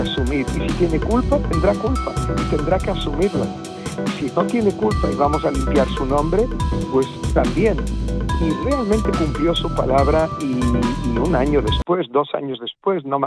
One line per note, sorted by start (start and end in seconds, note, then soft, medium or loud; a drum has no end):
0.00 4.87 G3 medium
0.00 4.87 E4 medium
0.00 4.90 F#4 medium
0.00 4.92 F#4 loud
0.00 0.22 G6 loud
0.05 closed hi-hat medium
0.05 muted conga medium
0.18 kick loud
0.27 closed hi-hat medium
0.27 crash soft
0.47 0.67 B1 loud
0.47 cross-stick medium
0.47 snare soft
0.47 open hi-hat medium
0.47 muted conga medium
0.47 high conga medium
0.54 closed hi-hat medium
0.60 0.66 G3 loud
0.60 0.66 E4 medium
0.60 0.66 B4 loud
0.69 0.88 E1 medium
0.69 snare loud
0.69 closed hi-hat medium
0.69 crash medium
0.81 high conga medium
0.90 1.52 A1 loud
0.90 closed hi-hat medium
1.02 kick medium
1.02 cross-stick medium
1.11 closed hi-hat medium
1.11 crash soft
1.23 kick medium
1.32 1.41 G3 medium
1.32 1.41 E4 medium
1.32 1.41 B4 medium
1.32 closed hi-hat medium
1.32 muted conga soft
1.44 cross-stick medium
1.53 1.65 E1 loud
1.53 1.97 D6 loud
1.53 kick loud
1.53 closed hi-hat medium
1.53 crash medium
1.65 1.75 G3 medium
1.65 1.75 E4 medium
1.65 1.75 B4 medium
1.65 low conga medium
1.74 closed hi-hat medium
1.74 muted conga medium
1.87 kick loud
1.95 2.36 E6 loud
1.95 closed hi-hat medium
1.95 crash soft
2.16 2.36 B1 loud
2.16 cross-stick medium
2.16 open hi-hat loud
2.16 high conga loud
2.23 closed hi-hat medium
2.29 2.39 G3 loud
2.29 2.39 E4 medium
2.29 2.39 B4 loud
2.38 2.57 B1 loud
2.38 4.45 E6 loud
2.38 snare loud
2.38 closed hi-hat medium
2.38 crash medium
2.50 high conga medium
2.59 3.22 E1 medium
2.59 cross-stick medium
2.59 closed hi-hat medium
2.71 kick medium
2.80 closed hi-hat medium
2.80 crash medium
3.01 closed hi-hat medium
3.14 cross-stick medium
3.22 closed hi-hat medium
3.22 crash medium
3.35 3.44 G3 medium
3.35 3.44 E4 medium
3.35 3.44 B4 medium
3.35 high conga medium
3.35 low conga loud
3.43 closed hi-hat medium
3.43 muted conga medium
3.65 closed hi-hat medium
3.65 crash soft
3.86 cross-stick medium
3.86 snare soft
3.86 open hi-hat loud
3.86 muted conga medium
3.86 high conga medium
3.92 closed hi-hat medium
3.98 4.04 G3 loud
3.98 4.04 E4 medium
3.98 4.04 B4 loud
4.07 snare loud
4.07 closed hi-hat medium
4.07 crash medium
4.20 high conga medium
4.28 closed hi-hat medium
4.40 4.46 G3 medium
4.40 4.46 E4 medium
4.40 4.46 B4 loud
4.40 cross-stick medium
4.49 closed hi-hat medium
4.49 crash soft
4.61 closed hi-hat soft
4.61 low conga medium
4.70 closed hi-hat medium
4.70 muted conga medium
4.82 cross-stick medium
4.82 high conga medium
4.91 5.03 E1 loud
4.91 11.82 G3 medium
4.91 8.28 B3 medium
4.91 11.82 E4 medium
4.91 5.30 D6 loud
4.91 kick loud
4.91 closed hi-hat medium
4.91 crash medium
5.03 5.13 G3 medium
5.03 5.13 E4 medium
5.03 5.13 B4 medium
5.03 muted conga medium
5.03 low conga loud
5.12 closed hi-hat medium
5.25 kick medium
5.33 5.77 E6 loud
5.33 closed hi-hat medium
5.33 crash soft
5.33 muted conga medium
5.54 5.74 B1 loud
5.54 cross-stick medium
5.54 open hi-hat loud
5.61 closed hi-hat medium
5.67 5.77 G3 loud
5.67 5.77 E4 medium
5.67 5.77 B4 loud
5.75 5.95 B1 loud
5.75 6.62 C6 loud
5.75 snare loud
5.75 closed hi-hat medium
5.75 crash medium
5.75 muted conga medium
5.88 closed hi-hat soft
5.97 6.80 E1 medium
5.97 cross-stick medium
5.97 closed hi-hat medium
6.09 muted conga medium
6.18 closed hi-hat medium
6.18 crash soft
6.39 closed hi-hat medium
6.51 cross-stick medium
6.51 muted conga medium
6.60 7.19 B5 medium
6.60 kick loud
6.60 closed hi-hat medium
6.60 crash medium
6.72 6.83 G3 medium
6.72 6.82 E4 medium
6.72 6.83 B4 medium
6.72 low conga loud
6.81 closed hi-hat medium
6.81 muted conga medium
6.94 high conga medium
7.02 closed hi-hat medium
7.02 crash soft
7.15 high conga medium
7.23 7.43 B1 loud
7.23 kick loud
7.23 cross-stick medium
7.23 snare soft
7.23 open hi-hat loud
7.23 muted conga soft
7.30 closed hi-hat medium
7.36 7.42 G3 medium
7.36 7.42 E4 medium
7.36 7.42 B4 loud
7.36 high conga medium
7.45 7.64 E1 medium
7.45 snare loud
7.45 closed hi-hat medium
7.45 crash medium
7.57 closed hi-hat soft
7.57 muted conga medium
7.66 8.28 A1 loud
7.66 closed hi-hat medium
7.78 cross-stick medium
7.87 closed hi-hat medium
7.87 crash soft
8.00 muted conga medium
8.08 8.17 G3 medium
8.08 8.17 E4 medium
8.08 8.17 B4 medium
8.08 closed hi-hat medium
8.20 cross-stick medium
8.29 8.41 E1 loud
8.29 11.66 D5 medium
8.29 8.51 B5 loud
8.29 kick loud
8.29 closed hi-hat medium
8.29 crash medium
8.29 muted conga medium
8.41 8.51 G3 medium
8.41 8.51 E4 medium
8.41 8.51 B4 medium
8.41 low conga loud
8.50 8.60 C6 medium
8.50 closed hi-hat medium
8.63 kick medium
8.71 9.15 D6 loud
8.71 closed hi-hat medium
8.71 crash soft
8.71 muted conga medium
8.92 9.12 B1 loud
8.92 cross-stick medium
8.92 open hi-hat loud
8.99 closed hi-hat medium
9.05 9.15 G3 loud
9.05 9.15 E4 medium
9.05 9.15 B4 loud
9.05 muted conga medium
9.13 9.33 B1 loud
9.13 9.94 E6 loud
9.13 snare loud
9.13 closed hi-hat medium
9.13 crash medium
9.26 closed hi-hat soft
9.35 10.18 E1 medium
9.35 cross-stick medium
9.35 closed hi-hat medium
9.47 muted conga soft
9.56 closed hi-hat medium
9.56 crash soft
9.77 closed hi-hat medium
9.77 muted conga medium
9.89 cross-stick medium
9.98 10.37 D6 loud
9.98 kick loud
9.98 closed hi-hat medium
9.98 crash medium
10.11 low conga medium
10.19 closed hi-hat medium
10.19 muted conga medium
10.32 high conga medium
10.40 closed hi-hat medium
10.40 crash soft
10.53 muted conga medium
10.53 high conga medium
10.62 10.81 B1 loud
10.62 10.71 C6 medium
10.62 kick loud
10.62 cross-stick medium
10.62 snare soft
10.62 open hi-hat medium
10.68 closed hi-hat medium
10.73 10.80 G3 medium
10.73 10.80 E4 medium
10.73 10.80 B4 loud
10.73 high conga loud
10.83 11.02 E1 medium
10.83 11.22 B5 medium
10.83 snare loud
10.83 closed hi-hat medium
10.83 crash medium
10.95 closed hi-hat soft
10.95 muted conga medium
11.04 11.66 A1 loud
11.04 closed hi-hat medium
11.16 11.22 G3 medium
11.16 11.22 E4 medium
11.16 11.22 B4 loud
11.16 cross-stick medium
11.25 closed hi-hat medium
11.25 crash soft
11.25 muted conga medium
11.46 closed hi-hat medium
11.59 cross-stick medium
11.67 11.79 E1 loud
11.67 11.82 B5 medium
11.67 kick loud
11.67 closed hi-hat medium
11.67 crash medium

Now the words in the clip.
asumir y si tiene culpa, tendrá culpa y tendrá que asumirla. Y si no tiene culpa y vamos a limpiar su nombre, pues también. Y realmente cumplió su palabra y, y un año después, dos años después, no me